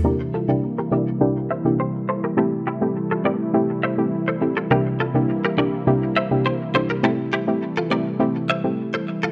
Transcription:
0.04 C3 E3 G3 A#3 D4 E4 G4 A#4
0.34 F4 A4
0.48 C3 A#3 D4 E4 G4
0.78 G4 A#4
0.91 C3 A#3 D4 E4 G4 A#4 D5
1.20 C3 A#3 D4 E4 G4
1.51 C5 E5
1.65 C3 A#3 D4 E4 G4
1.80 G4 C5
2.09 A4 C5
2.24 G4 A#4
2.37 C3 A3 C4 E4 G4 A4
2.67 E4 G4
2.81 A3 C4 E4 G4
3.11 F4 A4
3.24 A3 C4 E4 G4 A#4 D5
3.54 A3 C4 E4 G4
3.83 C5 E5
3.98 A3 C4 E4 G4
4.28 A4 C5
4.41 A3 C4 E4 G4
4.57 F4 A4
4.70 C3 A#3 D4 E4 G4 A#4
5.00 F4 A4
5.14 C3 A#3 D4 E4 G4
5.45 G4 A#4
5.57 C3 A#3 D4 E4 G4 A#4 D5
5.87 C3 A#3 D4 E4 G4
6.16 C5 E5
6.31 C3 A#3 D4 E4 G4
6.46 G4 C5
6.74 C3 A#3 D4 E4 G4 A4 C5
6.90 G4 A#4
7.03 E3 A3 C4 E4 G4 A4
7.33 E4 G4
7.47 A3 C4 E4 G4
7.77 F4 A4
7.90 A3 C4 E4 G4 A#4 D5
8.19 A3 C4 E4 G4
8.50 C5 E5
8.64 A3 C4 E4 G4
8.94 A4 C5
9.23 F4 A4

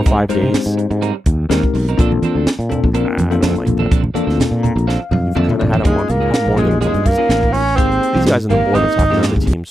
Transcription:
0.06 G#2 G3 C4 D#4 A#4, kick, closed hi-hat
0.18 muted clean electric guitar stroke
0.29 G3 G#3 C4 D#4 G4 A#4 C5, muted fretless electric bass stroke, closed hi-hat
0.41 C3 C4 D#4 A#4
0.54 muted clean electric guitar stroke, muted fretless electric bass stroke, snare, closed hi-hat
0.66 G#2
0.77 muted clean electric guitar stroke, closed hi-hat
0.91 G#2, muted clean electric guitar stroke, closed hi-hat
1.02 G3 C4 D#4 A#4, closed hi-hat
1.15 muted clean electric guitar stroke
1.26 D#2, muted clean electric guitar stroke, kick, closed hi-hat
1.49 D#2 G3 G#3 C4 D#4 G4 A#4, snare, closed hi-hat
1.63 muted clean electric guitar stroke, kick
1.74 B1, muted clean electric guitar stroke, open hi-hat
1.88 C4 D#4 A#4, closed hi-hat
1.98 A#1 F3 A#3 C4 D4 F4 A4, kick, closed hi-hat
2.12 muted clean electric guitar stroke, high conga
2.22 F3 C4 D4 A4, closed hi-hat, high conga
2.35 D2 C4 D4 A4
2.46 muted fretless electric bass stroke, muted clean electric guitar stroke, snare, closed hi-hat
2.59 A#2, closed hi-hat
2.69 A#3 C4 D4 F4 A4, muted clean electric guitar stroke, closed hi-hat, low conga
2.83 A#1, muted clean electric guitar stroke, kick
2.94 F3 A#3 C4 D4 F4 A4 A#4, closed hi-hat
3.08 muted clean electric guitar stroke
3.18 F2, muted clean electric guitar stroke, closed hi-hat, high conga
3.31 A#3 C4 D4 F4 A4, closed hi-hat
3.42 F2 F3 C4 D4 A4, snare, closed hi-hat
3.55 muted clean electric guitar stroke, muted fretless electric bass stroke, closed hi-hat
3.66 A#1, muted clean electric guitar stroke, closed hi-hat, low conga
3.79 C4 D4 A4, high conga
3.91 A#1 F3 C4 D4 A4, kick, closed hi-hat
4.04 muted clean electric guitar stroke, high conga
4.14 F3 A#3 C4 D4 F4 A4, muted fretless electric bass stroke, closed hi-hat, high conga
4.27 D2 C4 D4 A4, snare
4.38 muted fretless electric bass stroke, muted clean electric guitar stroke, snare, closed hi-hat, low conga
4.51 A#2
4.63 A#5, muted clean electric guitar stroke, closed hi-hat, low conga
4.76 A#1, muted clean electric guitar stroke, closed hi-hat
4.87 F3 C4 D4 A4 F5, snare
5.01 muted clean electric guitar stroke
5.11 F2 F5, muted clean electric guitar stroke, high tom, low conga
5.35 F2 F3 A#3 C4 D4 F4 A4 E5, mid tom
5.49 muted clean electric guitar stroke, muted fretless electric bass stroke, mid tom, high conga
5.60 A#1 D5, muted clean electric guitar stroke, floor tom, low conga
5.73 C4 D4 A4, floor tom, high conga
5.83 D#2 F3 G#3 A#3 C#4 D#4 F4 G#4, kick, closed hi-hat
5.96 muted clean electric guitar stroke, muted fretless electric bass stroke, closed hi-hat
6.08 C#2 A#3 A#4, muted clean electric guitar stroke, closed hi-hat
6.20 A#3 C#4 G#4
6.32 muted clean electric guitar stroke, snare, closed hi-hat
6.46 A#1
6.57 F3 G#3 A#3 C#4 D#4 F4 G4 G#4, closed hi-hat
6.71 muted clean electric guitar stroke, closed hi-hat
6.81 F3 G#3 A#3 C#4 G#4, closed hi-hat
6.94 G2, muted clean electric guitar stroke, closed hi-hat
7.05 A#3 A#4, muted clean electric guitar stroke, kick, closed hi-hat
7.18 A#3 C#4 D#4 F4 G#4 A#4
7.29 A1 F3 A#3 C#4 G#4, snare, closed hi-hat
7.42 muted clean electric guitar stroke, kick
7.53 C#4 C#5, muted clean electric guitar stroke, open hi-hat
7.67 snare
7.76 G#1 D#3 A#3 C4 D#4 G4 G#4 C5, kick, closed hi-hat
7.90 muted clean electric guitar stroke, closed hi-hat
8.01 muted clean electric guitar stroke, closed hi-hat
8.15 C2 A#3 C4 G4, snare
8.26 G#2, muted clean electric guitar stroke, snare, closed hi-hat
8.49 G#1 D#3 A#3 C4 D#4 G4 A#4, closed hi-hat
8.63 muted clean electric guitar stroke
8.73 G#1 D#3 A#3 C4 D#4 G4 D#5, closed hi-hat
8.87 muted clean electric guitar stroke, closed hi-hat
8.98 G#1, muted clean electric guitar stroke, kick, closed hi-hat
9.10 G#2 A#3 C4 D#4 G4 G#4, snare
9.22 D#3 A#3 C4 G4, snare, closed hi-hat
9.36 G#1, muted clean electric guitar stroke, kick
9.46 C2, muted clean electric guitar stroke, kick, open hi-hat

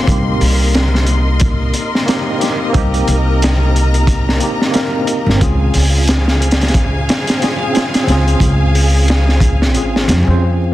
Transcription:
Already playing: C6
0.03 A#3 C4
0.07 C2 D#4 G4 A#4 D#5, kick, closed hi-hat
0.40 C2, open hi-hat
0.75 snare, closed hi-hat
0.95 snare
1.06 closed hi-hat
1.40 kick, closed hi-hat
1.74 closed hi-hat
1.95 snare
2.06 A#3 C4 D#4, snare, closed hi-hat
2.10 G4
2.38 A#3 C4 D#4, closed hi-hat
2.42 G4, snare
2.70 A#3 C4
2.74 C2 D#4 G4 A#5, kick, closed hi-hat
2.94 closed hi-hat
3.08 C2, closed hi-hat
3.42 snare, closed hi-hat
3.76 closed hi-hat
3.94 closed hi-hat
4.07 kick, closed hi-hat
4.29 snare
4.39 A#3 C4 D#4, closed hi-hat
4.43 G4
4.62 snare
4.71 A#3 C4 D#4, closed hi-hat
4.75 A#4, snare
5.07 closed hi-hat
5.26 G1, snare
5.36 C4 C#4
5.40 C#2 F4 G#4 F5 G#5, kick, closed hi-hat
5.44 G#4
5.74 C#2, open hi-hat
6.07 snare, closed hi-hat
6.28 snare
6.42 closed hi-hat
6.51 snare, closed hi-hat
6.61 snare, closed hi-hat
6.68 snare, closed hi-hat
6.74 kick, closed hi-hat
7.09 snare, closed hi-hat
7.27 snare, closed hi-hat
7.40 C4 C#4 F4, closed hi-hat
7.44 G#4, snare
7.73 C4 C#4 F4, closed hi-hat
7.77 G#4, snare
7.94 snare, closed hi-hat
8.04 C#2 C4 C#4
8.08 F4 G#4, snare, closed hi-hat
8.28 closed hi-hat
8.40 C#2, kick, closed hi-hat
8.75 open hi-hat
9.08 snare, closed hi-hat
9.29 snare
9.40 kick, closed hi-hat
9.62 snare
9.73 G#1 C4 C#4 F4, closed hi-hat
9.77 G#4
9.96 snare
10.08 F2, snare, closed hi-hat
10.25 F2 C4 C#4 F4
10.30 C5

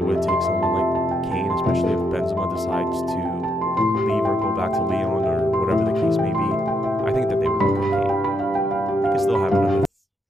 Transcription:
Already playing: F2 A4 E5
0.00 G4
0.15 E5
0.28 C6
0.45 E5
0.63 A5
0.79 E5
0.95 A5
1.11 G5
1.31 A5
1.50 C6
1.66 F2 E5
1.84 A4
2.01 G4
2.19 E5
2.37 C6
2.55 E5
2.72 A5
2.92 E5
3.08 A5
3.25 G5
3.43 A5
3.61 C6
3.77 A2 C6
3.95 G4
4.09 E5
4.25 G5
4.42 C6
4.59 E5
4.73 G5
4.90 E5
5.06 G4
5.23 E5
5.39 G4
5.53 C6
5.70 A2 E5
5.87 G4
6.02 E3 E5
6.19 G5
6.35 C6
6.51 E5
6.67 G5
6.84 E5
6.99 G4
7.14 E5
7.29 G4
7.46 C6
7.60 G2 B5
7.77 G4
7.92 F5
8.09 G5
8.24 B5
8.39 F5
8.55 G5
8.71 F5
8.88 G4
9.04 F5
9.18 G4
9.35 B5
9.51 G2 F5
9.67 G4

